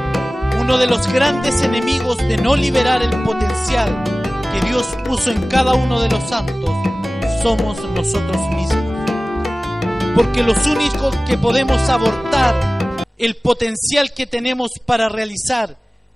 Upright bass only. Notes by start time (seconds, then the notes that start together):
0.05 C2
0.42 C2
0.70 G2
0.98 G2
1.25 F2
1.54 F2
1.91 F2
2.19 C2
2.47 C2
2.74 D2
3.02 D2
3.40 D2
3.68 A1
3.96 A1
4.24 G1
4.52 G1
4.89 G1
5.17 F2
5.36 E2
5.55 D2
5.73 C2
6.01 C2
6.38 C2
6.66 G2
6.94 G2
7.22 A1
7.49 A1
7.87 A1
8.15 E2
8.43 C#2
8.70 D2
8.98 D2
9.35 D2
9.64 A1
9.92 A1
10.20 G1
10.47 G1
10.84 G1
11.12 D2
11.40 B1
11.68 C2
11.96 C2
12.34 C2
12.61 G2
12.89 G2